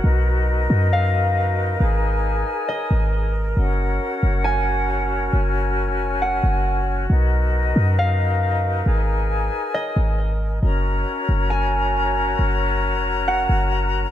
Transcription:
Already playing: flute section F#4 A#4, harp F#5
0.04 808-style bass B1, flute section D#4 B4 D#5
0.70 808-style bass F#2
0.93 harp F5
1.80 808-style bass G#1, flute section G#4 G#5
2.69 harp D#5
2.91 808-style bass G#1
3.57 808-style bass F#1, flute section C#4 F#4 C#5 F#5
4.23 808-style bass F#1
4.44 harp G#5
5.33 808-style bass F#1, flute section G#5
5.89 808-style bass F1
6.22 harp F#5
6.44 808-style bass F#1
7.10 808-style bass B1, flute section D#4 A#4 B4 D#5
7.76 808-style bass F#2
7.99 harp F5
8.86 808-style bass G#1, flute section G#4 G#5
9.74 harp D#5
9.96 808-style bass G#1
10.63 808-style bass F#1, flute section C#4 F#4 A#4 C#5 A#5
11.29 808-style bass F#1
11.50 harp G#5
12.39 808-style bass F#1
12.94 808-style bass F1
13.28 harp F#5
13.49 808-style bass F#1

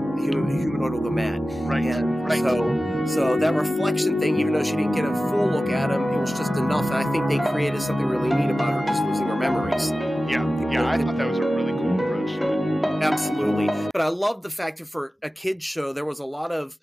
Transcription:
Already playing: detuned saw bass G#1, ambient pad D#3 G#3 C#4 F4 B4
0.40 detuned saw bass C#2
0.54 detuned saw bass F2
0.68 detuned saw bass D#2
1.10 detuned saw bass D#2, ambient pad F#4
1.23 ambient pad A#3
1.53 detuned saw bass D#2
1.70 ambient pad A#4
2.10 detuned saw bass D#1
2.66 detuned saw bass D#2
2.80 detuned saw bass F#2
2.94 detuned saw bass G#1
3.29 ambient pad G#3
3.37 detuned saw bass G#1
3.58 ambient pad B3
3.76 detuned saw bass G#1, ambient pad B4
4.36 detuned saw bass G#2
4.93 detuned saw bass G#1
5.07 detuned saw bass B1
5.21 detuned saw bass F#1, ambient pad E3
5.37 ambient pad C#4
5.63 detuned saw bass F#1
6.06 detuned saw bass F#1
6.77 detuned saw bass C#2
7.05 detuned saw bass C#2
7.39 felt piano F5
7.46 detuned saw bass C#2, ambient pad D#3, felt piano D#5
7.90 detuned saw bass C#2
8.31 detuned saw bass C#2, ambient pad F4, felt piano F5
8.59 felt piano F5
8.87 detuned saw bass G#1, felt piano G#5
9.44 detuned saw bass C#2, felt piano F5
9.60 detuned saw bass F2
9.72 detuned saw bass D#2, felt piano D#5
10.00 felt piano C#5
10.07 ambient pad A#3
10.16 detuned saw bass D#2
10.41 ambient pad A#4
10.50 ambient pad F#4
10.59 detuned saw bass D#2
11.15 detuned saw bass D#1
11.42 felt piano C#5
11.72 detuned saw bass D#2
11.86 detuned saw bass F#2
11.99 detuned saw bass G#1, felt piano B4
12.41 detuned saw bass G#1, felt piano C#5
12.69 ambient pad G#3
12.83 detuned saw bass G#1, felt piano D#5
13.02 ambient pad B3 B4
13.12 felt piano F#5
13.42 detuned saw bass G#2
13.68 felt piano D#5

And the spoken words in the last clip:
a human a humanoid will go mad right, and right. so so that reflection thing, even though she didn't get a full look at him, it was just enough. And I think they created something really neat about her just losing her memories. yeah, yeah. I thought that was a really cool approach to it. Absolutely. But I love the fact that for a kid's show, there was a lot of